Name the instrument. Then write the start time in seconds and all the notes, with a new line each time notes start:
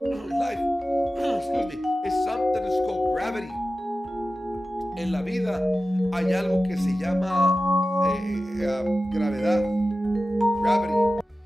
vibraphone
0.06 C#4
0.31 F5
0.57 F4
0.82 C#5
1.07 F4
1.32 F5
1.57 D#4
1.84 F#5
2.11 F#4
2.36 C5
2.64 F#4
2.92 F#5
3.21 A#3
3.50 G#5
3.78 G#4
4.08 F4
4.36 G#4
4.65 G#5
4.92 F#3
5.19 A#4
5.46 A#4 D#5
5.74 F#3
5.99 A#4
6.25 A#4 C#5
6.51 F#3
6.77 C#4
7.04 C#5
7.30 C#6
7.57 G#5
7.83 C#5
8.09 G#3
8.34 F4
8.60 F4 C5
8.86 G#3
9.12 D#4
9.39 D#4 C5
9.65 G#3
9.91 G#4
10.15 A#4
10.41 A#5
10.66 D#5
10.93 A#4